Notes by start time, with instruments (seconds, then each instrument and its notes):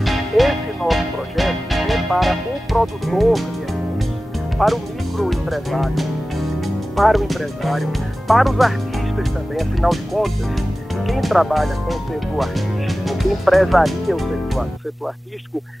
Already playing: analog synth pad F3 G#3 C4 D#4 G4
0.07 fretless electric bass F2, clean electric guitar C4 D#4 F4, grand piano C4 D#4 F4, lead electric guitar D#5 F5 G#5, kick, snare
0.39 fretless electric bass F2, grand piano C4 D#4 F4, clean electric guitar C4 D#4 F4, lead electric guitar D#5 F5 G#5, kick, snare
0.90 fretless electric bass F2, clean electric guitar C4 D#4 F4, grand piano C4 D#4 F4, lead electric guitar D#5 F5 G#5, kick, snare
1.37 fretless electric bass F2, grand piano C4 D#4 F4, clean electric guitar C4 D#4 F4, lead electric guitar D#5 F5 G#5, kick, snare
1.70 fretless electric bass F2, grand piano C4 D#4 F4, clean electric guitar C4 D#4 F4, lead electric guitar D#5 F5 G#5, kick, snare
1.89 fretless electric bass F2, grand piano C4 D#4 F4, clean electric guitar C4 D#4 F4, lead electric guitar D#5 F5 G#5, kick, snare
2.22 fretless electric bass F2, grand piano C4 D#4 F4, clean electric guitar C4 D#4 F4, lead electric guitar D#5 F5 G#5, kick, snare
2.68 fretless electric bass F2, analog synth pad F3 G#3 C4 D#4 G4, clean electric guitar C4, kick, closed hi-hat
2.88 muted fretless electric bass stroke, closed hi-hat
3.01 fretless electric bass F3, grand piano G#3 C4 D#4 G4, closed hi-hat
3.20 clean electric guitar D#4, kick, closed hi-hat
3.33 grand piano G#3 C4 D#4 A#4, snare, closed hi-hat
3.38 grand piano D#5
3.54 closed hi-hat
3.67 fretless electric bass F2, grand piano G#3 C4 D#4 F4, clean electric guitar G4, closed hi-hat
4.00 fretless electric bass A#2, clean electric guitar C4, grand piano F5, kick, closed hi-hat
4.34 fretless electric bass D#2, grand piano F5, closed hi-hat
4.51 clean electric guitar D#4, kick
4.68 snare, closed hi-hat
4.86 closed hi-hat
4.99 fretless electric bass F2, clean electric guitar F4, open hi-hat
5.17 grand piano G#3 C4 D#4 A#4, closed hi-hat
5.31 fretless electric bass D#2, analog synth pad D#3 B3 C#4 F#4, clean electric guitar C#4, kick, closed hi-hat
5.35 grand piano C#5
5.51 muted fretless electric bass stroke, snare, closed hi-hat
5.65 fretless electric bass D#3, grand piano G3 B3 C#4 F#4, closed hi-hat
5.83 clean electric guitar D#4, kick, closed hi-hat
5.97 grand piano G3 B3 C#4 A4 D#5, snare, closed hi-hat
6.30 fretless electric bass D#2, grand piano G3 B3 C#4 D#4 D#5, clean electric guitar F#4, open hi-hat
6.50 closed hi-hat
6.63 fretless electric bass G2, clean electric guitar C#4, closed hi-hat
6.82 closed hi-hat
6.97 fretless electric bass C#2, closed hi-hat
7.14 clean electric guitar D#4, kick, snare
7.30 snare, closed hi-hat
7.48 grand piano D#5, closed hi-hat
7.61 fretless electric bass D#3, clean electric guitar E4, grand piano B4, open hi-hat
7.80 grand piano G3 B3 C#4 G4 A4, closed hi-hat
7.94 fretless electric bass G#1, analog synth pad G#3 C4, clean electric guitar C4, grand piano G#4, kick, closed hi-hat
8.13 grand piano C5, muted fretless electric bass stroke, closed hi-hat
8.28 fretless electric bass G#2, grand piano A#3 C4 D#4 G4, closed hi-hat
8.47 clean electric guitar D#4, kick, closed hi-hat
8.60 grand piano A#3 C4 D#4 G4, snare, closed hi-hat
8.80 closed hi-hat
8.93 fretless electric bass G#1, grand piano A#3 C4 D#4 G#4, clean electric guitar G4, closed hi-hat
9.25 fretless electric bass C2, clean electric guitar C4, kick, closed hi-hat
9.59 fretless electric bass G1, closed hi-hat
9.77 clean electric guitar D#4, kick
9.91 snare, closed hi-hat
10.10 closed hi-hat
10.25 fretless electric bass G#1, clean electric guitar F4, open hi-hat
10.43 grand piano A#3 C4 D#4 G4, closed hi-hat
10.57 fretless electric bass G1, analog synth pad G3 A#3 D4 F4 A4, clean electric guitar D4, kick, closed hi-hat
10.75 muted fretless electric bass stroke, closed hi-hat
10.89 fretless electric bass G2, grand piano A#3 D4 F4 A4, closed hi-hat
11.08 clean electric guitar F4, grand piano G5, kick, closed hi-hat
11.23 grand piano A#3 D4 F4 A4 F5, snare, closed hi-hat
11.44 grand piano G5
11.56 fretless electric bass G1, grand piano A#3 D4 F4 C5 A5, clean electric guitar G4, open hi-hat
11.75 grand piano C6, closed hi-hat
11.89 fretless electric bass F#1, analog synth pad F#3 C#4 E4 G#4 A#4, clean electric guitar C#4, grand piano A#5, snare
12.08 grand piano F#5, high tom
12.22 fretless electric bass E1, grand piano C#5
12.40 clean electric guitar E4, grand piano A#4, snare
12.55 fretless electric bass G#2, grand piano C5, snare
12.78 grand piano C#5
12.87 fretless electric bass F#2, clean electric guitar F#4, grand piano D5, snare
13.06 grand piano A#3 C#4 E4 G#4, snare
13.11 grand piano D#5
13.19 fretless electric bass F1, analog synth pad F3 C4 G4 A4, clean electric guitar C4, kick, closed hi-hat, crash
13.25 grand piano E5
13.39 muted fretless electric bass stroke, closed hi-hat
13.53 fretless electric bass F2, grand piano A3 C4 E4 G4, closed hi-hat
13.71 clean electric guitar E4, kick, closed hi-hat
13.86 grand piano A3 C4 E4 A4, snare, closed hi-hat
14.05 closed hi-hat
14.18 fretless electric bass F1, grand piano A3 C4 E4 G4, clean electric guitar G4, closed hi-hat
14.50 fretless electric bass D2, analog synth pad D3 F#3 A#3, clean electric guitar C4, kick, closed hi-hat
14.55 grand piano F#5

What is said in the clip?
Esse nosso projeto é para o produtor de eventos, para o microempresário, para o empresário, para os artistas também, afinal de contas, quem trabalha com o setor artístico, quem empresaria o setor, setor artístico,